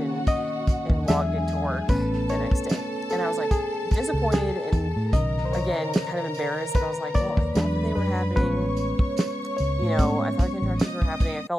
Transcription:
Already playing: reed electric piano D#3 A#3 C#4 C#5, string section F#4 F#5
0.27 reed electric piano D#5, kick, closed hi-hat, tambourine
0.67 muted fingered electric bass stroke, kick, closed hi-hat, tambourine
0.90 fingered electric bass D#2, kick
1.08 fingered electric bass E2, reed electric piano F#3 G#3 D4 E5, string section G#4 G#5, snare, closed hi-hat, tambourine
1.48 closed hi-hat, tambourine
1.88 fingered electric bass A1, reed electric piano A3 B3 C#4 B4, string section A4 A5, kick, closed hi-hat, tambourine
2.13 snare
2.29 reed electric piano C#5, closed hi-hat, tambourine
2.51 kick
2.69 snare, closed hi-hat, tambourine
3.10 reed electric piano A4, closed hi-hat, tambourine
3.51 reed electric piano G#4, kick, closed hi-hat, tambourine
3.91 muted fingered electric bass stroke, kick, closed hi-hat, tambourine
4.13 fingered electric bass C#2
4.32 reed electric piano G#4, snare, closed hi-hat, tambourine
4.73 fingered electric bass E2, kick, closed hi-hat, tambourine
4.96 fingered electric bass A2
5.13 fingered electric bass B1, reed electric piano A#2 C#3 D#3 D#5, string section A#4 A#5, kick, closed hi-hat
5.37 snare
5.45 reed electric piano C5
5.53 reed electric piano C#5, closed hi-hat, tambourine
5.93 snare, closed hi-hat, tambourine
6.34 open hi-hat, tambourine
6.74 reed electric piano B4, kick, closed hi-hat, tambourine
7.14 reed electric piano D#3 A#3 C#5 D5, muted fingered electric bass stroke, kick, closed hi-hat, tambourine
7.37 fingered electric bass D#2, kick
7.55 fingered electric bass E2, reed electric piano F#3 G#3 D4, string section B4 B5, snare, closed hi-hat, tambourine
7.96 fingered electric bass F#2, reed electric piano B4, open hi-hat
8.36 fingered electric bass A1, reed electric piano G#3 B3 C#4 B4, string section C#5 C#6, kick, closed hi-hat, tambourine
8.76 closed hi-hat, tambourine
8.99 kick
9.17 snare, closed hi-hat, tambourine
9.57 fingered electric bass C#2, reed electric piano C#5, closed hi-hat, tambourine
9.82 fingered electric bass A2
9.98 reed electric piano G#3 B3 C#4, kick, closed hi-hat, tambourine
10.39 muted fingered electric bass stroke, kick, closed hi-hat, tambourine
10.62 fingered electric bass A1
10.79 string section D#5 D#6, snare, closed hi-hat, tambourine
11.02 kick
11.20 kick, closed hi-hat, tambourine

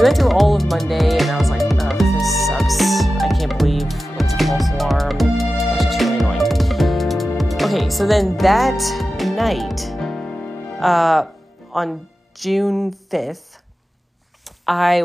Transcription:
Already playing: string section A#3 A#4 D5 F5, synth pluck A#3
0.00 808-style bass A#2, synth pluck D5
0.05 closed hi-hat
0.11 808-style bass F2, kick, closed hi-hat
0.15 closed hi-hat
0.20 kick, open hi-hat
0.31 808-style bass C2, cross-stick
0.40 808-style bass D2, synth pluck D3, string section D3 A3 F4 D5, kick, closed hi-hat
0.60 closed hi-hat
0.71 808-style bass A2, closed hi-hat
0.80 closed hi-hat
0.85 808-style bass D2
1.00 808-style bass D2, violin section F5, kick, closed hi-hat
1.11 closed hi-hat
1.20 synth pluck D3, snare, clap, closed hi-hat
1.40 808-style bass D2, kick
1.60 808-style bass A2, synth pluck D5, closed hi-hat
1.71 808-style bass D2, kick
1.80 closed hi-hat
1.91 808-style bass A2, cross-stick
2.00 808-style bass G1, string section G3 G4 A#4, synth pluck G3, violin section A#5, kick, closed hi-hat
2.20 closed hi-hat
2.40 closed hi-hat
2.60 808-style bass G1, kick, closed hi-hat
2.80 synth pluck G3, violin section A5, snare, clap, closed hi-hat
3.00 808-style bass G1, kick
3.20 808-style bass A1, synth pluck G5, closed hi-hat
3.31 808-style bass G1, kick
3.40 closed hi-hat
3.51 cross-stick
3.60 808-style bass D#1, string section D#3 D#4 F4 G4, synth pluck D#3, kick, closed hi-hat
3.80 closed hi-hat
3.91 closed hi-hat
4.00 closed hi-hat
4.20 808-style bass D#1, violin section G5, kick, closed hi-hat
4.31 closed hi-hat
4.40 808-style bass F1, synth pluck D#3, snare, clap, closed hi-hat
4.60 808-style bass D#1, kick
4.80 synth pluck D#5, closed hi-hat
4.91 808-style bass D#1, kick
5.00 closed hi-hat
5.11 cross-stick
5.20 808-style bass A#1, string section A#3 A#4 D5 F5, synth pluck A#3, violin section F5, kick, closed hi-hat
5.40 closed hi-hat
5.60 closed hi-hat
5.80 808-style bass A#1, kick, closed hi-hat
5.91 closed hi-hat
6.00 synth pluck A#3, snare, clap, closed hi-hat
6.20 808-style bass A#1, kick
6.40 808-style bass A#2, synth pluck D5, closed hi-hat
6.45 closed hi-hat
6.51 808-style bass F2, kick, closed hi-hat
6.55 closed hi-hat
6.60 kick, open hi-hat
6.71 808-style bass C2, cross-stick
6.78 808-style bass D2, synth pluck D3, string section D3 D4 A4 F5, grand piano F3 A3 D4 F4, kick, closed hi-hat
7.00 closed hi-hat
7.11 808-style bass A2, closed hi-hat
7.20 closed hi-hat
7.25 808-style bass D2
7.40 808-style bass D2, violin section F5, kick, closed hi-hat
7.49 grand piano F3 A3 D4 F4, closed hi-hat
7.60 synth pluck D3, snare, clap, closed hi-hat
7.80 808-style bass D2, kick
8.00 808-style bass A2, synth pluck D5, closed hi-hat
8.11 808-style bass D2, kick
8.20 closed hi-hat
8.31 808-style bass A2
8.39 808-style bass G1, grand piano G3 A#3 D4 G4, synth pluck G3, string section G3 D4 A#4 G5, violin section A#5, kick, closed hi-hat
8.60 closed hi-hat
8.80 closed hi-hat
9.00 808-style bass G1, kick, closed hi-hat
9.09 grand piano G3 A#3 D4 A4
9.20 synth pluck G3, violin section A5, snare, clap, closed hi-hat
9.38 808-style bass G1, grand piano G3 A#3 D4 A4, kick
9.60 808-style bass A1, synth pluck G5, closed hi-hat
9.71 808-style bass G1, kick
9.78 grand piano G3 A#3 D4 F4, closed hi-hat
9.98 string section D#3 D#4 G4 F5, synth pluck D#3, grand piano G3 A#3 D#4 F4
10.60 violin section G5
10.69 grand piano G3 A#3 D#4 G4
10.80 synth pluck D#3
11.20 synth pluck D#5
11.58 grand piano F3 A#3 D4 F4, synth pluck A#3, string section A#3 A#4 D5 F5, violin section F5
12.29 grand piano F3 A#3 D4 G4
12.40 synth pluck A#3
12.58 grand piano F3 A#3 D4 F4
12.80 synth pluck D5
12.99 grand piano F3 A#3 D4 F4

